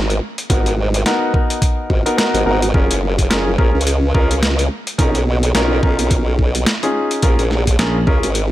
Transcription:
Already playing: G#1
0.10 closed hi-hat
0.38 closed hi-hat
0.50 G#1 B3 D#4 F#4 A#4, kick, closed hi-hat
0.66 closed hi-hat
0.94 closed hi-hat
1.06 B3 D#4 F#4 A#4, snare, closed hi-hat
1.34 B3 D#4 F#4 A#4, kick
1.50 closed hi-hat
1.62 kick, closed hi-hat
1.90 G#1, kick
2.06 B3 D#4 F#4 A#4, closed hi-hat
2.18 B3 D#4 F#4 A#4, snare, closed hi-hat
2.34 G#1, closed hi-hat
2.46 G#1 B3 D#4 F#4 A#4
2.62 closed hi-hat
2.74 F#1 C#4 F4 G#4 A#4, kick
2.90 F#1, closed hi-hat
3.19 kick, closed hi-hat
3.30 F#1 C#4 F4 G#4 A#4, snare, closed hi-hat
3.58 A#1 C#4 F4 G#4 A#4, kick
3.75 C#2
3.81 closed hi-hat
3.87 closed hi-hat
4.14 C#2 C#4 F4 G#4 A#4, kick
4.31 closed hi-hat
4.43 snare, closed hi-hat
4.59 closed hi-hat
4.87 closed hi-hat
4.98 B1 C#4 D#4 F4 A#4, kick, closed hi-hat
5.15 closed hi-hat
5.43 closed hi-hat
5.55 B1 C#4 D#4 F4 A#4, snare, closed hi-hat
5.83 B1 C#4 D#4 F4 A#4, kick
5.99 closed hi-hat
6.11 kick, closed hi-hat
6.39 kick
6.55 closed hi-hat
6.66 snare, closed hi-hat
6.83 C#4 D#4 F4 G#4, closed hi-hat
7.11 closed hi-hat
7.22 A#1 C#4 F4 G#4 A#4, kick, closed hi-hat
7.39 A#1, closed hi-hat
7.51 snare
7.67 kick, closed hi-hat
7.79 A#1 C#4 F4 G#4 A#4, snare, closed hi-hat
8.07 C#2 C#4 F4 G#4 A#4, kick
8.23 G#1, closed hi-hat
8.35 closed hi-hat

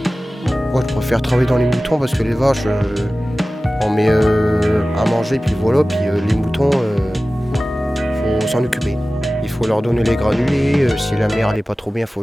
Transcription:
Already playing: C#3 F#3 G#3 C#4 E4 G#4 A#4 D#5
0.05 snare, closed hi-hat
0.43 B1 D#3 B3 D#4, kick
0.47 C#4 G#4, closed hi-hat
0.52 D#5
0.88 B1, closed hi-hat
1.29 A#3 F4 G4 D5, closed hi-hat
1.47 B3 F#4 G#4 D#5
1.73 B3 F#4 G#4 D#5, snare, closed hi-hat
1.99 muted fingered electric bass stroke
2.13 G#1 A#4, kick, closed hi-hat
2.56 B3 F#4 G#4 D#5, closed hi-hat
2.81 kick, snare
2.96 A#1, closed hi-hat
3.39 D#5, muted fingered electric bass stroke, snare, closed hi-hat
3.64 B1 F#5, kick
3.81 G#5, closed hi-hat
4.07 D#2 D#5
4.18 E2 E3 G#3 B3 D#4 F#4, kick, closed hi-hat
4.22 F#4 G#4
4.27 D#5
4.62 A#3 F4 G4 D5, closed hi-hat
4.79 B3 F#4 G#4 D#5
5.05 B3 F#4 G#4 D#5, snare, closed hi-hat
5.33 muted fingered electric bass stroke
5.46 F#2, kick, closed hi-hat
5.89 B3 F#4 G#4 D#5, closed hi-hat
6.16 snare
6.30 E2, kick, closed hi-hat
6.72 snare, closed hi-hat
6.98 kick
7.15 B1, closed hi-hat
7.52 C#2 C#3 E3 G#3 B3 D#5, kick, closed hi-hat
7.57 E4 F#4 D#5
7.96 E4 F#4 B4 D#5, closed hi-hat
8.39 E4 F#4 B4 D#5, closed hi-hat
8.66 muted fingered electric bass stroke
8.81 C#2, closed hi-hat
9.21 A#1 E4 F#4 B4 D#5, closed hi-hat
9.63 muted fingered electric bass stroke, closed hi-hat
9.92 B1
10.04 C#2 C#3 D#3 G#3 B3 F4 A#4, closed hi-hat
10.08 D#5
10.32 A#1, snare
10.48 F1, snare, open hi-hat
10.74 F#1, snare
10.85 G#1 D#3 G#3, kick, closed hi-hat
10.89 F#4 A#4 F#5
10.93 B4
11.00 C5
11.30 B3 F4 A4 D5 E5, closed hi-hat
11.46 C4 F#4 A#4 D#5

